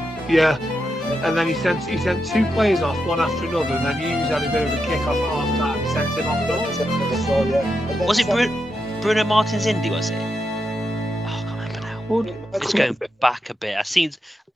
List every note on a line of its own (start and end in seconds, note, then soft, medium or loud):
0.00 0.12 B1 medium
0.00 0.12 B2 medium
0.00 0.17 F4 medium
0.00 0.17 F5 loud
0.16 0.55 B1 medium
0.16 0.55 B2 medium
0.16 0.52 B2 medium
0.16 0.25 E3 medium
0.16 0.48 B3 medium
0.16 0.49 D4 medium
0.16 0.28 E4 medium
0.16 0.22 E4 medium
0.16 0.49 E4 medium
0.16 0.28 E5 medium
0.26 0.36 G#4 medium
0.26 0.38 G#4 medium
0.26 0.38 G#5 medium
0.37 0.46 E3 medium
0.37 0.47 A4 medium
0.37 0.42 A4 medium
0.37 0.48 A5 loud
0.48 0.52 B4 medium
0.48 0.59 B4 medium
0.48 0.60 B5 medium
0.58 0.98 C2 medium
0.58 0.97 C3 medium
0.58 0.95 C3 medium
0.58 0.68 A3 medium
0.58 0.69 A4 medium
0.58 0.69 A5 loud
0.68 0.80 B4 medium
0.68 0.74 B4 medium
0.68 0.81 B5 loud
0.79 0.90 A3 medium
0.79 1.04 C5 medium
0.79 1.02 C5 medium
0.79 1.01 C6 loud
1.01 1.40 C2 medium
1.01 1.37 C3 medium
1.01 1.41 C3 medium
1.01 1.10 A3 medium
1.01 1.33 A3 medium
1.01 1.34 C4 soft
1.01 1.34 E4 medium
1.01 1.12 D5 medium
1.01 1.15 D5 medium
1.01 1.12 D6 loud
1.12 1.23 E5 medium
1.12 1.22 E5 medium
1.12 1.24 E6 medium
1.22 1.32 A3 medium
1.22 1.44 D5 loud
1.22 1.31 D5 medium
1.22 1.45 D6 loud
1.43 1.83 C2 medium
1.43 1.83 C3 medium
1.43 1.81 C3 medium
1.43 1.53 A3 medium
1.43 1.77 A3 medium
1.43 1.77 C4 medium
1.43 1.77 E4 medium
1.43 1.55 C5 medium
1.43 1.57 C5 medium
1.43 1.56 C6 loud
1.55 1.66 B4 medium
1.55 1.67 B5 medium
1.65 1.76 A3 medium
1.65 1.76 A4 medium
1.65 1.77 A5 loud
1.77 1.81 G4 medium
1.77 1.88 G4 medium
1.77 1.89 G5 medium
1.86 2.25 F1 medium
1.86 2.26 F2 medium
1.86 2.23 F2 medium
1.86 1.96 C4 medium
1.86 1.97 A4 loud
1.86 1.97 A4 medium
1.86 1.99 A5 loud
1.96 2.08 B4 medium
1.96 2.10 B5 loud
2.07 2.17 C4 medium
2.07 2.29 A4 medium
2.07 2.17 A4 medium
2.07 2.31 A5 loud
2.29 2.69 F1 medium
2.29 2.68 F2 medium
2.29 2.66 F2 medium
2.29 2.62 A3 medium
2.29 2.62 C4 medium
2.29 2.39 C4 medium
2.29 2.40 F4 medium
2.29 2.62 F4 medium
2.29 2.36 F5 loud
2.39 2.51 E4 medium
2.44 2.53 E5 medium
2.49 2.72 G4 medium
2.49 2.74 G4 medium
2.49 2.74 G5 loud
2.53 2.61 C4 medium
2.72 3.11 F1 medium
2.72 3.08 F2 medium
2.72 3.11 F2 medium
2.72 3.05 A3 medium
2.72 2.82 C4 medium
2.72 3.05 C4 medium
2.72 2.83 F4 medium
2.72 2.84 F4 medium
2.72 3.05 F4 medium
2.72 2.84 F5 medium
2.83 2.94 A4 medium
2.83 2.95 A5 loud
2.93 3.03 C4 medium
2.93 3.05 B4 medium
2.93 2.98 B4 medium
2.93 3.06 B5 loud
3.03 3.15 C5 medium
3.03 3.16 C5 medium
3.08 3.17 C6 loud
3.16 3.54 E1 medium
3.16 3.54 E2 medium
3.16 3.51 E2 medium
3.16 3.24 C4 medium
3.16 3.27 B4 loud
3.16 3.25 B4 loud
3.16 3.27 B5 loud
3.26 3.49 C5 medium
3.26 3.34 C5 medium
3.26 3.49 C6 loud
3.38 3.46 C4 medium
3.47 3.57 D5 medium
3.47 3.54 D5 medium
3.47 3.60 D6 loud
3.58 3.97 E1 medium
3.58 3.97 E2 medium
3.58 3.95 E2 medium
3.58 3.67 C4 medium
3.58 3.91 C4 medium
3.58 3.91 G4 medium
3.58 3.71 E5 loud
3.58 3.70 E5 loud
3.58 3.70 E6 loud
3.69 3.91 F5 medium
3.69 3.91 F5 loud
3.69 3.92 F6 loud
3.81 3.89 C4 medium
3.90 4.00 G5 medium
3.90 4.02 G5 medium
3.90 4.03 G6 loud
4.00 4.40 E1 medium
4.00 4.40 E2 loud
4.00 4.37 E2 medium
4.00 4.10 C4 medium
4.00 4.34 C4 medium
4.00 4.34 G4 medium
4.00 4.12 E5 loud
4.00 4.11 E5 loud
4.00 4.13 E6 loud
4.11 4.33 F5 loud
4.11 4.32 F5 loud
4.11 4.34 F6 loud
4.23 4.31 C4 medium
4.33 4.46 G5 loud
4.33 4.44 G5 loud
4.33 4.46 G6 loud
4.44 4.82 D2 loud
4.44 4.83 D2 loud
4.44 4.80 D2 medium
4.44 4.53 B3 medium
4.44 4.66 F5 loud
4.44 4.65 F5 loud
4.44 4.67 F6 loud
4.65 4.74 B3 medium
4.65 4.76 E5 loud
4.65 4.78 E5 medium
4.65 4.77 E6 loud
4.76 4.87 D5 loud
4.76 4.88 D5 medium
4.76 4.89 D6 loud
4.86 5.26 D2 medium
4.86 5.23 D2 medium
4.86 5.19 A3 medium
4.86 4.95 B3 medium
4.86 5.20 B3 medium
4.86 5.20 F4 medium
4.86 4.94 C5 loud
4.86 5.09 C5 loud
4.86 5.08 C6 loud
5.08 5.16 B3 medium
5.08 5.30 B4 loud
5.08 5.31 B4 loud
5.08 5.30 B5 loud
5.29 5.66 D2 medium
5.29 5.69 D2 medium
5.29 5.62 A3 medium
5.29 5.38 B3 medium
5.29 5.62 B3 medium
5.29 5.62 F4 medium
5.29 5.73 A4 loud
5.29 5.75 A4 loud
5.29 5.74 A5 loud
5.52 5.60 B3 medium
5.74 6.14 E1 loud
5.74 6.13 E2 loud
5.74 6.10 E2 medium
5.74 5.82 G#3 medium
5.74 5.85 B4 loud
5.74 5.85 B5 loud
5.85 5.96 C5 loud
5.85 5.96 C5 medium
5.85 5.97 C6 loud
5.94 6.04 G#3 medium
5.94 6.17 D5 loud
5.94 6.20 D5 medium
5.94 6.19 D6 loud
6.18 6.59 E1 medium
6.18 6.58 E2 medium
6.18 6.56 E2 medium
6.18 6.26 G#3 medium
6.18 6.51 G#3 medium
6.18 6.52 B3 medium
6.18 6.52 E4 medium
6.18 6.29 E5 loud
6.18 6.32 E5 loud
6.18 6.30 E6 loud
6.29 6.41 F5 loud
6.29 6.43 F5 medium
6.29 6.42 F6 loud
6.39 6.48 G#3 medium
6.39 6.63 E5 loud
6.39 6.67 E5 loud
6.39 6.65 E6 loud
6.63 7.06 F1 loud
6.63 7.06 F2 loud
6.63 7.03 F2 medium
6.63 6.71 A3 medium
6.63 7.08 A3 medium
6.63 7.08 C4 medium
6.63 6.87 D5 loud
6.63 6.88 D5 loud
6.63 6.88 D6 loud
6.86 6.94 A3 medium
6.86 6.99 C5 loud
6.86 7.00 C5 loud
6.86 6.99 C6 loud
6.99 7.11 B4 medium
6.99 7.15 B4 loud
6.99 7.12 B5 loud
7.11 7.56 E1 loud
7.11 7.56 E2 medium
7.11 7.53 E2 medium
7.11 7.19 A3 medium
7.11 7.24 A4 loud
7.11 7.25 A4 loud
7.11 7.18 A5 loud
7.22 7.48 G4 medium
7.22 7.52 G4 medium
7.22 7.34 G5 loud
7.35 7.43 A3 medium
7.49 7.62 F4 medium
7.49 7.62 F5 loud
7.61 8.09 E1 medium
7.61 8.09 E2 medium
7.61 8.06 E2 medium
7.61 7.69 A3 medium
7.61 8.01 A3 medium
7.61 8.01 B3 medium
7.61 8.01 D4 medium
7.61 7.87 E4 medium
7.61 7.88 E4 medium
7.61 7.88 E5 loud
7.87 7.95 A3 medium
7.87 7.92 G4 medium
7.87 8.02 G4 medium
7.87 8.01 G5 loud
7.99 8.05 A4 medium
7.99 8.08 A4 medium
7.99 8.15 A5 medium
8.14 8.66 E1 medium
8.14 8.63 E2 medium
8.14 8.66 E2 medium
8.14 8.23 G#3 medium
8.14 8.69 G#3 medium
8.14 8.69 B3 medium
8.14 8.70 D4 medium
8.14 8.71 B4 medium
8.14 8.72 B4 medium
8.14 8.72 B5 loud
8.43 8.51 G#3 medium
8.71 12.37 A1 medium
8.71 12.37 A2 medium
8.71 12.38 A2 medium
8.71 12.36 C#4 medium
8.71 12.35 A4 medium
8.71 12.36 E5 medium
8.71 12.36 A5 loud
8.81 12.44 A3 medium
8.88 12.51 C#4 medium
8.95 12.58 E4 medium
9.02 12.65 C#5 medium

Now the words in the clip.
Yeah. And, and, then he sent he sent two players off one after another, and then Hughes had a bit of a kick off at half time. He sent him off at all. Well, yeah. was it Bruno, Bruno Martins Indi? Was it? Oh, I can't remember now. It's going back a bit. I seen.